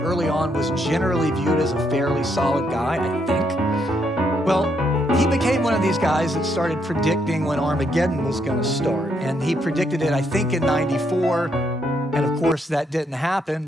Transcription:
grand piano
Already playing: D4 C#5
0.07 G2
0.23 F#2 D5
0.40 A2
0.54 G2 E4 B4
0.69 F#2
0.85 E2 A4
1.00 B2
1.15 A2 G4
1.31 G2
1.46 F#2 F#4 A#4
1.61 A#2
1.76 B2 D5
1.91 C#3
2.07 A#2 C#5
2.22 G2
2.37 F#2 D4 B4
2.52 E4
2.67 E2 F#4
2.82 G4
2.97 F#2 F#4
3.13 E4
3.28 F#2 C#4 C#5
3.58 G#2
3.72 B4
3.88 A2 A4
4.03 C#5
4.17 F#2 D4 B4
4.32 A4
4.48 E2 G#4
4.63 C#5
4.78 D2 B4
4.94 A4
5.09 F2 C#4 G#4
5.25 B4
5.40 A2 C#5
5.56 D5
5.71 G#2 C#5
5.86 B4
6.01 F#2 A3 A4
6.34 G#4
6.64 A4
6.95 G#2 G#3
7.26 C4
7.41 F#2
7.56 E2 C#4
7.72 D#2
7.88 E2 B3
8.02 F#2
8.18 G#2 A3
8.33 A2
8.49 B2 G#3
8.65 C#3
8.79 E3 G3
9.10 F#3
9.25 A3
9.41 G3 B3
9.56 C#4
9.71 D3 D4
10.01 C#3
10.31 B2
10.62 A#2 C#4 C#5
10.92 D5
11.23 E5
11.52 B2 B3 C#5
11.82 C#3 B4
12.13 D3 A4
12.44 E3 E4 G#4

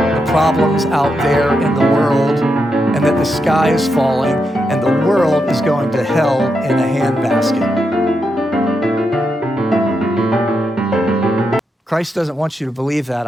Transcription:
grand piano
Already playing: E2 A3 C5 E5
0.12 D2
0.28 E2 F5
0.43 F2
0.59 G2 G3 A#4 G5
0.74 F2
1.04 E2
1.19 D2 A3 A4 F5
1.34 E2
1.49 F2 A#3 G4
1.65 G2
1.80 A2 C#4 E4 E5
1.95 A#2
2.10 C#3 A3
2.27 D3
2.41 C#3 A#3
2.56 A#2
2.72 A2 C#4
2.87 G2
3.02 F2 D4 F4 D5
3.17 E2
3.32 D2
3.48 G2
3.62 F2 A3 A4 F5
3.77 C4
3.93 A#3
4.09 A3
4.23 F#2 A3 F#4 D5
4.55 G2 F#5
4.71 D5
4.86 A2 C4 D4 C5
5.01 A#4
5.17 F#2 C5
5.32 D5
5.48 G2 A#3 E5
5.63 D5
5.79 A2
5.94 C5
6.09 A#2 D4 A#4
6.24 C5
6.39 G2 A#3 D5
6.55 E5
6.69 C3 C4 E4 C5
7.00 A#2 G4
7.16 E4
7.30 A2 A#3 D4 D5
7.46 C4
7.61 G2 D4 E5
7.77 E4
7.92 F2 A3 F4 F5
8.07 E4
8.22 G3 G5
8.37 D4
8.52 G2 A3 C4 F5
8.67 D4
8.82 A2 E4 E5
8.97 F4
9.12 D3 D4 F5
9.42 C3
9.57 A2
9.72 G2 E4 E5
9.86 F2
10.01 G2 F4
10.17 A2
10.32 A#2 G4 D5
10.48 A2
10.77 G2
10.92 F2 A4 C5
11.08 G2
11.22 A2 G4
11.38 A#2
11.52 C3 A4 E5

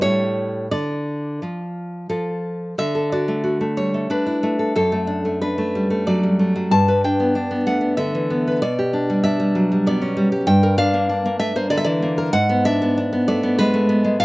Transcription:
nylon-string guitar
0.01 A2 G3 E4 C#5
0.71 D3 D5
1.42 F3 F4
2.09 F3 F4 A4
2.78 D3 E5
2.95 A4
3.12 F#4 D5
3.28 A3
3.44 F#4
3.61 A3
3.77 G3 C#5
3.94 A3
4.10 D4 B4
4.26 E4
4.43 A3
4.59 A4
4.76 F#2 A4
4.92 A3
5.07 D4
5.25 A3
5.42 D4 B4
5.58 A3
5.75 G3
5.90 A3
6.07 F#3 D5
6.23 G3
6.39 A3
6.56 F#3
6.71 G2 A5
6.88 B4
7.04 D4 G5
7.20 B3
7.35 D4
7.51 B3
7.67 A3 F#5
7.81 B3
7.97 D3 E5
8.15 E3
8.30 B3
8.48 B4
8.62 B2 D5
8.79 G4
8.93 D4
9.10 G3
9.24 D4 E5
9.40 G3
9.55 F#3
9.72 G3
9.86 B3 D5
10.02 C#4
10.17 G3
10.32 G4
10.47 G2 G5
10.63 A#4
10.78 D4 F5
10.94 A#3
11.09 D4
11.26 A#3
11.39 A3 E5
11.56 A#3 C5
11.70 D3 D5
11.77 E5
11.84 E3 D5
12.02 A#3
12.18 A#4
12.33 G#2 F#5
12.49 B3
12.65 D4 E5
12.82 B3
12.97 D4
13.13 B3
13.28 A3 D5
13.43 B3
13.59 G#3 B4
13.74 A3
13.89 B3
14.04 G#3
14.20 A2 F5

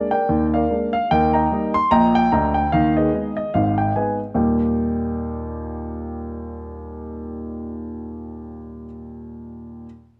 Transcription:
grand piano
0.11 A#4 D5 G5
0.29 D#2 D#3
0.54 A#4 D5 F5
0.70 G#3 A#3 D4
0.93 F5
1.11 D#2 D#3 A#4 D#5 G5
1.33 D#5 G5 A#5
1.52 G3 A#3 D#4
1.74 C6
1.91 A#1 A#2 D#5 G5 A#5
2.15 G5
2.32 D2 D3 D#5 G5 A#5
2.54 G5
2.72 D#2 D#3 F5
2.97 G#4 B4 D#5
3.13 G#3 B3 D#4
3.37 D#5
3.54 G#1 G#2 F5
3.78 G5
3.96 G#3 B3 D#4 B4 D#5 G#5
4.34 D#2 A#2 G3 A#3 D#4 G4 G5

